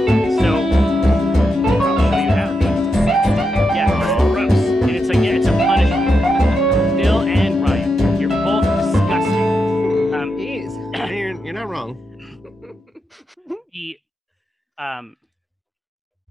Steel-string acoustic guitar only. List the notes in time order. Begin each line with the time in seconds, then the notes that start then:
0.08 D3 A3 C4 F#4
0.24 A3 C4 F#4
0.40 A2 E3 G3 C#4 E4
0.55 G3 C#4 E4
0.72 A2 E3 G3 C#4 E4
0.88 G3 C#4 E4
1.03 E3 G3 C#4 E4
1.19 G3 C#4 E4
1.34 A2 E3 G3 C#4 E4
1.51 G3 C#4 E4
1.67 A2 E3 G3 C#4 E4
1.83 G3 C#4 E4
1.98 A2 E3 G3 C#4 E4
2.14 G3 C#4 E4
2.30 E3 G3 C#4 E4
2.45 G3 C#4 E4
2.61 A2 E3 G3 C#4 E4
2.76 G3 C#4 E4
2.93 E2 B2 E3 G#3 D4 E4
3.09 E3 G#3 D4 E4
3.23 E2 B2 E3 G#3 D4 E4
3.39 E3 G#3 D4 E4
3.55 E3 G#3 D4 E4
3.70 E3 G#3 D4 E4
3.87 E2 B2 E3 G#3 D4 E4
4.02 E3 G#3 D4 E4
4.19 D3 A3 C4 F#4
4.34 A3 C4 F#4
4.50 D3 A3 C4 F#4
4.65 A3 C4 F#4
4.82 D3 A3 C4 F#4
4.97 A3 C4 F#4
5.13 D3 A3 C4 F#4
5.29 A3 C4 F#4
5.45 A2 E3 G3 C#4 E4
5.60 G3 C#4 E4
5.77 A2 E3 G3 C#4 E4
5.93 G3 C#4 E4
6.08 E3 G3 C#4 E4
6.24 G3 C#4 E4
6.40 A2 E3 G3 C#4 E4
6.56 G3 C#4 E4
6.71 A2 E3 G3 C#4 E4
6.88 G3 C#4 E4
7.03 A2 E3 G3 C#4 E4
7.19 G3 C#4 E4
7.35 E3 G3 C#4 E4
7.50 G3 C#4 E4
7.67 A2 E3 G3 C#4 E4
7.82 G3 C#4 E4
7.98 A2 E3 G3 C#4 E4
8.15 G3 C#4 E4
8.30 E3 G3 C#4 E4
8.46 G3 C#4 E4
8.63 A2 E3 G3 C#4 E4
8.78 G3 C#4 E4
8.94 E3 G3 C#4 E4
9.11 G3 C#4 E4
9.24 A2 G3
9.29 B3 C#4 E4